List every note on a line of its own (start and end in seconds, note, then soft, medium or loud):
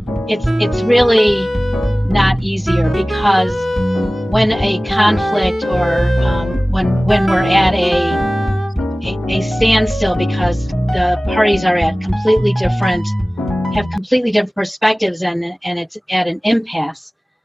0.06 0.15 G#2 medium
0.06 0.43 E3 medium
0.06 0.43 A#3 medium
0.06 0.43 D#4 medium
0.06 0.44 G#4 medium
0.06 0.43 C#5 medium
0.16 0.43 C#3 medium
0.43 0.71 A#2 medium
0.43 0.65 E4 medium
0.61 0.97 E3 medium
0.61 0.98 A#3 medium
0.61 0.98 D#4 medium
0.61 0.73 D#4 medium
0.61 0.98 G#4 medium
0.61 0.98 C#5 medium
0.72 0.99 G#2 medium
0.72 0.92 F#4 medium
0.91 1.17 G#4 medium
0.99 1.27 D#2 medium
1.18 2.24 B4 loud
1.27 1.54 C#2 medium
1.55 1.82 F#1 loud
1.73 1.82 E3 medium
1.73 1.82 A#3 medium
1.73 1.83 D#4 medium
1.73 1.83 G#4 medium
1.73 1.83 C#5 medium
1.83 2.10 G#1 medium
2.10 2.38 E1 medium
2.10 2.26 D#3 medium
2.10 2.26 G#3 medium
2.10 2.26 C#4 soft
2.10 2.27 F#4 medium
2.10 2.27 G#4 medium
2.38 2.65 G#1 medium
2.66 2.93 B1 medium
2.66 2.83 E4 medium
2.84 3.20 E3 medium
2.84 3.20 A#3 medium
2.84 2.93 D#4 medium
2.84 3.21 D#4 medium
2.84 3.21 G#4 medium
2.84 3.21 C#5 medium
2.93 3.20 C#2 medium
2.93 3.02 F#4 medium
3.10 3.36 G#4 medium
3.21 3.48 G#2 medium
3.37 4.45 B4 loud
3.48 3.76 E2 medium
3.76 4.03 F#2 medium
3.94 4.31 D#3 medium
3.94 4.31 G#3 medium
3.94 4.31 C#4 medium
3.94 4.31 F#4 medium
3.94 4.32 B4 medium
4.04 4.31 G#2 medium
4.32 4.41 B2 medium
4.41 4.50 G#2 medium
4.50 4.59 E2 medium
4.50 4.86 E3 medium
4.50 4.86 A3 medium
4.50 4.87 D4 medium
4.50 4.87 G4 medium
4.50 4.87 C5 medium
4.60 4.87 A2 medium
4.88 5.15 G2 medium
4.88 5.08 G4 medium
5.06 5.42 E3 medium
5.06 5.42 A3 medium
5.06 5.42 D4 medium
5.06 5.19 E4 medium
5.06 5.43 G4 medium
5.06 5.43 C5 medium
5.15 5.42 E2 medium
5.15 5.36 G4 medium
5.35 5.61 A4 medium
5.42 5.70 D2 medium
5.61 5.97 E3 medium
5.61 5.98 A3 medium
5.61 5.98 D4 medium
5.61 5.98 G4 medium
5.61 6.68 C5 loud
5.61 5.98 C5 medium
5.71 5.97 C2 medium
5.98 6.26 B1 medium
6.17 6.53 B2 medium
6.17 6.53 F#3 medium
6.17 6.53 E4 medium
6.17 6.53 A4 medium
6.17 6.54 D5 medium
6.26 6.53 G1 medium
6.54 6.80 F#1 medium
6.81 7.08 E1 medium
6.81 6.98 F#3 medium
6.81 6.98 B3 medium
6.81 6.98 E4 medium
6.81 6.99 A4 medium
6.81 6.99 D5 medium
7.09 7.36 A1 medium
7.09 7.26 G4 loud
7.28 7.63 E4 medium
7.36 7.64 C2 medium
7.36 7.54 F3 medium
7.36 7.54 A#3 medium
7.36 7.54 D#4 medium
7.36 7.54 G#4 medium
7.41 7.55 C#5 medium
7.55 7.79 E3 medium
7.55 7.80 A3 medium
7.55 7.80 D4 medium
7.55 7.80 G4 medium
7.55 7.80 C5 medium
7.65 7.92 D2 medium
7.82 7.91 F#4 medium
7.92 8.19 D#2 medium
7.92 8.72 G4 medium
8.10 8.46 E3 medium
8.10 8.47 A#3 medium
8.10 8.47 C#4 medium
8.10 8.47 D#4 medium
8.10 8.48 G4 medium
8.20 8.47 G#2 medium
8.47 8.75 G2 medium
8.76 9.03 D#2 medium
8.76 8.92 E3 medium
8.76 8.93 A#3 medium
8.76 8.93 C#4 soft
8.76 8.93 D#4 medium
8.76 8.93 A#4 medium
9.03 9.31 G#1 medium
9.03 9.20 E3 medium
9.03 9.20 A3 medium
9.03 9.20 D4 soft
9.03 9.21 G4 medium
9.22 9.81 D#3 medium
9.22 9.82 G#3 medium
9.22 9.82 C#4 medium
9.22 9.82 F#4 medium
9.32 9.59 A#1 medium
9.32 9.50 D#5 medium
9.51 9.76 F#5 medium
9.59 9.86 G#1 medium
9.80 9.89 D#5 medium
9.87 10.14 F#1 medium
9.87 10.05 C#5 medium
10.06 10.41 F#5 medium
10.14 10.42 G#1 medium
10.14 10.92 D#3 medium
10.14 10.92 G#3 medium
10.14 10.92 C#4 medium
10.14 10.92 F#4 medium
10.42 10.69 A#1 medium
10.70 10.97 B1 medium
10.70 10.88 D#5 medium
10.89 11.14 F#5 loud
10.97 11.24 C#2 medium
11.17 11.26 D#5 medium
11.25 11.52 D#2 medium
11.25 12.03 D#3 medium
11.25 12.03 G#3 medium
11.25 12.03 C#4 medium
11.25 12.03 F#4 medium
11.29 11.44 C#5 medium
11.45 11.80 F#5 medium
11.53 11.80 E2 medium
11.81 12.08 F#2 medium
12.09 12.35 G#2 medium
12.09 12.27 G#5 medium
12.27 12.52 B5 medium
12.36 12.63 B2 medium
12.56 12.65 G#5 medium
12.64 12.91 A#2 medium
12.64 12.82 F#5 medium
12.82 13.18 B5 loud
12.92 13.19 G#2 medium
13.19 13.46 F2 medium
13.37 13.73 C#3 medium
13.37 13.73 F#3 medium
13.37 13.73 B3 medium
13.37 13.74 E4 medium
13.47 13.74 F#2 medium
13.47 13.65 G#5 medium
13.65 13.90 B5 medium
13.74 13.98 E2 medium
13.93 13.98 G#5 medium